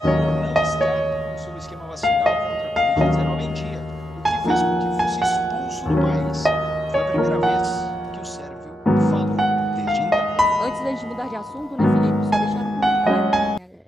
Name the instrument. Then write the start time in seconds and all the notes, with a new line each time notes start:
grand piano
Already playing: C#5 D#5
0.03 D#2 D#3 F#3 C#4
0.07 C#5
0.56 D#5
0.81 C#5
2.03 F5
2.26 D#5
2.76 F5
2.96 D#2 D#3 F#3
3.01 C#4 D#5
4.25 G#5
4.44 F3 A#3 D#4
4.50 F#5
4.99 G#5
5.22 F#5
5.86 D#2
5.90 D#3 F#3
5.97 C#4
6.45 D#5
6.94 C#5
7.14 D#3 F3 A#3 A#4
7.43 F#5
8.86 G#2 D#3 F#3 B3
9.39 F#5
9.87 F5
10.12 D#5
10.39 B5
11.79 G#2 D#3 F#3
11.84 B3
12.32 G#5
12.82 F#5
13.06 F#3 G#3 C#4 D#5
13.33 G#5